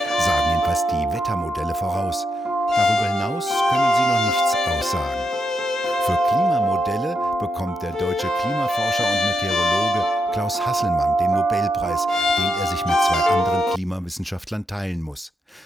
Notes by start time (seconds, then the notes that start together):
Already playing: C4 D4 A4
0.08 F4 D5
0.63 A4
0.88 A4
1.15 F4
1.41 F4
1.94 D4
2.45 F4
2.70 F5
2.97 G4
3.23 G4
3.48 F4 G5
3.75 F4 F5
4.28 C4
4.54 D5
4.80 F4 C5
5.33 A4
5.58 A4
5.84 F4
6.11 F4
6.62 C4
7.15 F4
7.67 A4
7.93 A4
8.19 F4 C5
8.46 F4
8.71 D5
8.99 D4
9.49 F4 D5
10.03 A4
10.28 A4
10.55 F4
10.80 F4
11.32 D4
11.85 F4
12.10 F5
12.37 G4
12.63 G4
12.88 F4 G5
13.14 F4 F5
13.26 A4
13.39 A#4
13.67 C4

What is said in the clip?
sagen jedenfalls die Wettermodelle voraus. Darüber hinaus können sie noch nichts aussagen. Für Klimamodelle bekommt der deutsche Klimaforscher und Meteorologe Klaus Hasselmann den Nobelpreis, den er sich mit zwei anderen Klimawissenschaftlern teilen muss.